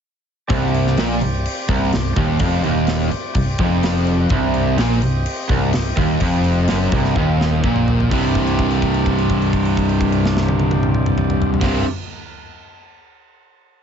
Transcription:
0.47 C1 C2 C4 G4 D5, kick, crash
0.74 crash
0.87 snare
0.97 A#1 A#2, snare, crash
1.21 C1 C2, crash
1.46 crash
1.69 C1 C2, kick, crash
1.92 C1 C2, snare, crash
2.16 D#1 D#2, kick, crash
2.39 F1 F2, kick, crash
2.64 D#1 D#2, crash
2.87 snare, crash
3.11 muted overdriven electric guitar stroke, muted fingered electric bass stroke, crash
3.35 C1 C2, kick, crash
3.58 F1 F2, kick, crash
3.83 snare, crash
4.07 crash
4.29 C1 C2 D#5, kick, crash
4.54 crash
4.77 A#1 A#2, snare, crash
5.02 C1 C2, crash
5.26 crash
5.49 C1 C2, kick, crash
5.73 C1 C2, snare, crash
5.97 D#1 D#2, kick, crash
6.20 F1 F2, kick, crash
6.44 crash
6.68 F#1 F#2, snare, crash
6.92 C1 C2, kick, crash
7.05 snare
7.16 D#1 D#2, kick
7.41 snare
7.64 A#1 A#2, kick
7.76 mid tom
7.88 floor tom
8.00 floor tom
8.10 C1 C2 G2 C4 G4 D5, kick, crash
8.15 C3
8.35 kick, crash
8.47 crash
8.59 kick, crash
8.71 crash
8.82 kick, crash
8.94 crash
9.06 kick, crash
9.18 crash
9.30 kick, crash
9.42 crash
9.53 kick, crash
9.65 crash
9.77 kick, crash
9.89 crash
10.01 kick, crash
10.12 crash
10.25 snare
10.37 snare
10.48 high tom
10.60 high tom
10.71 high tom
10.83 mid tom
10.94 mid tom
11.06 mid tom
11.18 mid tom
11.30 mid tom
11.42 floor tom
11.54 floor tom
11.60 C1 C2 C4 G4 D5, kick, snare, crash
11.64 G2 C3

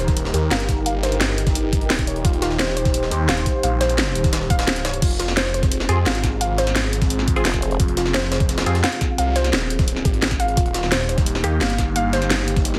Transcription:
Already playing: D#1 D#4 G4 A#4
0.08 kick, snare, closed hi-hat
0.17 closed hi-hat
0.25 snare
0.34 D#2 G4, closed hi-hat
0.51 G1 F5, snare, closed hi-hat
0.60 closed hi-hat
0.69 kick, snare, closed hi-hat
0.86 F5, closed hi-hat
1.03 C5, snare, closed hi-hat
1.12 closed hi-hat
1.21 snare, closed hi-hat
1.29 snare
1.38 closed hi-hat
1.47 kick, snare, closed hi-hat
1.55 closed hi-hat
1.73 kick, closed hi-hat
1.81 closed hi-hat
1.90 D#1, snare, closed hi-hat, open hi-hat
1.99 kick, closed hi-hat
2.07 C#5, closed hi-hat
2.16 closed hi-hat
2.25 D#1 F4 C5, kick, closed hi-hat
2.33 closed hi-hat
2.42 F4, snare, closed hi-hat
2.51 snare
2.59 C5, snare, closed hi-hat
2.68 snare
2.77 C5, closed hi-hat
2.85 kick, snare, closed hi-hat
2.94 closed hi-hat
3.03 snare
3.11 D#2 G4, closed hi-hat
3.29 D#1 F5, snare, closed hi-hat
3.37 closed hi-hat
3.46 kick, snare, closed hi-hat
3.63 A#1 F5, closed hi-hat
3.81 C5, snare, closed hi-hat
3.89 closed hi-hat
3.98 snare, closed hi-hat
4.07 snare
4.15 D#1, closed hi-hat
4.24 kick, snare, closed hi-hat
4.33 snare, closed hi-hat
4.41 snare
4.50 F5, kick, closed hi-hat
4.59 snare, closed hi-hat
4.68 snare, closed hi-hat
4.76 closed hi-hat
4.85 C#5, snare, closed hi-hat
4.93 closed hi-hat
5.02 F1 C4 F4 G#4, kick, closed hi-hat, crash
5.11 closed hi-hat
5.19 F4, snare, closed hi-hat
5.28 snare
5.37 C5, snare, closed hi-hat
5.46 snare
5.54 C5, closed hi-hat
5.63 kick, snare, closed hi-hat
5.72 closed hi-hat
5.80 snare
5.89 F2 C4 F4 G4 G#4, closed hi-hat
6.06 G#1 F5, snare, closed hi-hat
6.15 closed hi-hat
6.24 kick, snare, closed hi-hat
6.41 F5, closed hi-hat
6.58 C5, snare, closed hi-hat
6.67 snare, closed hi-hat
6.76 snare, closed hi-hat
6.84 snare
6.93 closed hi-hat
7.02 kick, snare, closed hi-hat
7.10 closed hi-hat
7.19 snare
7.28 kick, closed hi-hat
7.36 C4 F4 G#4, closed hi-hat
7.45 F1, snare, closed hi-hat, open hi-hat
7.54 kick, snare, closed hi-hat
7.62 C5, closed hi-hat
7.71 closed hi-hat
7.80 F1 F4, kick, closed hi-hat
7.88 closed hi-hat
7.97 F4, snare, closed hi-hat
8.06 snare
8.14 C5, snare, closed hi-hat
8.23 snare
8.32 C5, snare, closed hi-hat
8.40 kick, closed hi-hat
8.49 snare, closed hi-hat
8.58 snare, closed hi-hat
8.66 F2 C4 F4 G4 G#4, closed hi-hat
8.75 snare, closed hi-hat
8.84 F5, snare, closed hi-hat
8.92 closed hi-hat
9.01 kick, snare, closed hi-hat
9.18 C2 F5, closed hi-hat
9.36 C5, snare, closed hi-hat
9.44 snare, closed hi-hat
9.53 D#1, snare, closed hi-hat
9.62 snare
9.70 closed hi-hat
9.79 kick, snare, closed hi-hat
9.88 closed hi-hat
9.96 snare
10.05 G#1 G4, kick, closed hi-hat
10.14 closed hi-hat
10.22 snare, closed hi-hat
10.31 kick, snare, closed hi-hat
10.40 F5, closed hi-hat
10.48 closed hi-hat
10.57 D#1 A#3 D#4 F4 G4, kick, closed hi-hat
10.66 closed hi-hat
10.74 F4, snare, closed hi-hat
10.83 snare
10.92 C5, snare, closed hi-hat
11.00 snare
11.09 C5, closed hi-hat
11.18 kick, snare, closed hi-hat
11.26 closed hi-hat
11.35 snare
11.44 D#2 A#3 D#4 G4, closed hi-hat
11.61 G1 F5, snare, closed hi-hat
11.70 closed hi-hat
11.78 kick, snare, closed hi-hat
11.96 F5, closed hi-hat
12.13 C5, snare, closed hi-hat
12.22 snare, closed hi-hat
12.30 snare, closed hi-hat
12.39 snare
12.48 closed hi-hat
12.56 kick, snare, closed hi-hat
12.65 closed hi-hat
12.74 snare

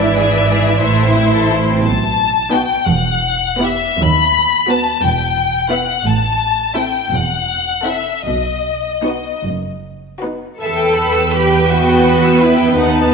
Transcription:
Already playing: G#1 G#2 E3 E4 D5 E5
0.01 E4
0.17 G#4
0.34 B4
0.51 G#4
0.67 E4
0.81 A1 A2 A3 E4 C5
1.01 C4
1.17 E4
1.35 A4
1.52 E4
1.69 C4
1.82 B1 B2 A5
2.51 B3 D#4 F#4 B4 G5
2.87 E1 E2 F#5
3.60 B3 E4 G4 B4 E5
3.99 D#2 B5
4.68 B3 F#4 B4 A5
5.02 E1 E2 G5
5.70 B3 E4 B4 E5 F#5
6.05 A1 A2 A5
6.75 C4 E4 A4 E5 G5
7.11 E1 E2 F#5
7.85 C4 E4 A4 E5
8.26 B1 B2 D#5
9.04 B3 D#4 F#4 B4
9.44 F#1 F#2
10.22 B3 D#4 F#4 B4
10.60 E2 A4 B4 E5 G5
10.79 G5
10.95 B5
11.14 E6
11.34 G4 B5
11.55 G5
11.70 B3 F#4 E5
11.88 G5
12.08 B5
12.25 E6
12.41 E4 B5
12.59 G5
12.77 D#2 B3 D#4 F#5 A5
12.95 A5

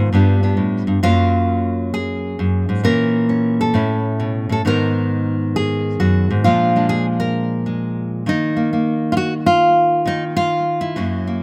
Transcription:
Already playing: G#2 D#3 B3 D#4 F4
0.13 G2 G3 B3 D4
0.43 B3 D4
0.57 A2
0.87 G2
1.03 F#2 F#3 A#3 C#4 F4
1.94 G#4
2.39 F#2
2.69 G#2
2.84 A#2 E3 A#3 C#4 A#4
3.29 C#4
3.61 A4
3.74 A2 C#4 E4
4.20 B2
4.49 A2 A4
4.65 G#2 D#3 B3 D#4 A#4
5.56 G#4
6.00 F#2 F#4
6.31 G#2
6.44 A#2 F3 G#3 D4 F4
6.76 G#3 D4
6.89 G#4
7.20 A#4
7.66 G#3
8.26 D#3 A#3 D#4
8.57 A#3
8.73 A#3
9.12 F4
9.17 F#4
9.46 F4
10.06 D#3 D#4
10.37 F4
10.81 E4
10.96 F#2 F#3 A#3
11.27 A#3

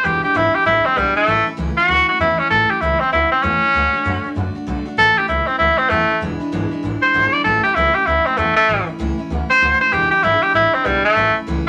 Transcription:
0.04 E1 E2 B2 E3 G#3 D4 E4 G4
0.23 E3 G#3 D4 E4 G4
0.34 G#1 E2 B2 E3 G#3 D4 E4
0.54 E3 G#3 D4 E4 G4
0.65 A1 E3 G#3 D4 E4
0.85 E3 G#3 C4 D4 E4, muted upright bass stroke
0.97 B1 E2 B2 E3 G3 G#3 D4 E4
1.15 E3 G#3 A3 D4 E4
1.27 A1 A2 E3 A3 C#4 E4
1.46 A3 C#4 E4
1.57 C#2 A2 E3 A3 C#4 E4
1.76 A3 C#4 E4 F#4
1.88 D2 E3 A3 C#4 E4
2.08 A3 C#4 E4 F#4, muted upright bass stroke
2.19 E2 A2 E3 A3 C#4 E4
2.39 A3 C#4 E4, muted upright bass stroke
2.50 A1 A2 E3 A3 C#4 E4 A4
2.70 A3 C#4 E4 G4
2.81 C#2 A2 E3 A3 C#4 E4
3.00 A3 C4 C#4 E4, muted upright bass stroke
3.12 D2 E3 A3 C#4 E4
3.32 A3 C4 C#4 E4
3.43 E2 A2 E3 A3 C#4 E4
3.62 A3 C#4 E4, muted upright bass stroke
3.74 D2 D3 A3 D4 F#4
3.93 A3 D4 F#4, muted upright bass stroke
4.04 F#2 D3 A3 D4 F#4
4.24 A3 D4 F#4, muted upright bass stroke
4.35 F#2 D3 A3 D4 F#4
4.55 A3 D4 F#4, muted upright bass stroke
4.67 B1 D3 A3 D4 F#4
4.86 A3 D4 F#4
4.97 A1 A2 E3 A3 C#4 E4 A4
5.17 A3 C#4 E4 G4, muted upright bass stroke
5.28 C#2 A2 E3 A3 C#4 E4
5.47 A3 C4 C#4 E4, muted upright bass stroke
5.59 D2 E3 A3 C#4 E4
5.78 A3 C4 C#4 E4
5.90 E2 A2 E3 A3 C#4 E4
6.09 A3 C#4 E4, muted upright bass stroke
6.21 E1 E2 B2 E3 G#3 D4 E4
6.40 E3 G#3 D4 E4, muted upright bass stroke
6.52 G#1 E2 B2 E3 G#3 D4 E4
6.71 E3 G#3 D4 E4
6.83 A1 E3 G#3 D4 E4
7.02 E3 G#3 D4 E4 C5
7.14 G#1 E2 B2 E3 G#3 D4 E4
7.33 E3 G#3 D4 E4 D5
7.44 A1 A2 E3 A3 C#4 E4 A4
7.63 A3 C#4 E4 G4
7.75 C#2 A2 E3 A3 C#4 E4
7.94 A3 C#4 E4 G4, muted upright bass stroke
8.06 D2 E3 A3 C#4 E4
8.26 A3 C4 C#4 E4, muted upright bass stroke
8.37 E2 A2 E3 A3 C#4 E4
8.56 A3 C#4 E4, muted upright bass stroke
8.68 A1 A2 E3 A3 C#4 E4
8.87 A3 C#4 E4, muted upright bass stroke
8.99 C#2 A2 E3 A3 C#4 E4
9.18 A3 C#4 E4
9.30 D2 E3 A3 C#4 E4
9.50 A3 C#4 C5
9.61 D2 A2 E3 A3 C#4 E4
9.80 A3 C#4 E4 C5
9.92 E1 E2 B2 E3 G#3 D4 E4 G4
10.11 E3 G#3 D4 E4 G4, muted upright bass stroke
10.23 G#1 E2 B2 E3 G#3 D4 E4
10.42 E3 G#3 D4 E4 G4
10.54 A1 E3 G#3 D4 E4
10.73 E3 G#3 C4 D4 E4
10.85 B1 E2 B2 E3 G3 G#3 D4 E4
11.05 E3 G#3 A3 D4, muted upright bass stroke
11.16 A1 A2 E3 A3 C#4 E4
11.35 A3 C#4 E4, muted upright bass stroke
11.47 C#2 A2 E3 A3 C#4 E4

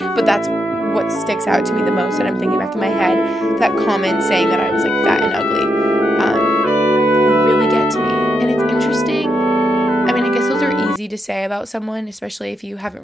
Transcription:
Already playing: F#5
0.02 F#4
0.15 A1 A3 C#4 E4 E5
0.48 A3 C#4
0.80 A1 A3 C#4 C#5
1.13 A3 C#4 A4
1.46 B1 G#3 D4 G#4 B4
1.79 G#3 D4
2.11 B1 G#3 D4
2.43 G#3 D4 F#4
2.61 D4
2.75 C#2 A3 E4 A4
3.08 A3 E4
3.41 C#2 A3 E4 C#5
3.58 F#4
3.73 A3 E4 G4
4.05 C#2 A3 E4 A4 F#5
4.38 A3 E4 E5
4.71 C#2 A3 E4 F#5
4.87 B4
5.03 A3 E4 G4
5.20 A4
5.35 C#2 A3 E4 G4 E5
5.68 E5
6.01 F#5
6.32 C#5 E5
6.64 D2 A3 F#4 B4 D5
6.98 F#5
7.30 E5
7.61 A4
7.93 D#2 A3 B3 F#4 D#5
8.56 G4 B4
8.74 A4
8.89 B4
9.08 G4
9.23 E2 G3 B3 A4 C#5
9.88 B4
10.05 F#4
10.20 G4
10.52 F#2 F#3 D4 A4
10.85 C#5

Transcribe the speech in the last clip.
But that's what sticks out to me the most that I'm thinking back in my head. That comment saying that I was like fat and ugly um, would really get to me. And it's interesting I mean, I guess those are easy to say about someone, especially if you haven't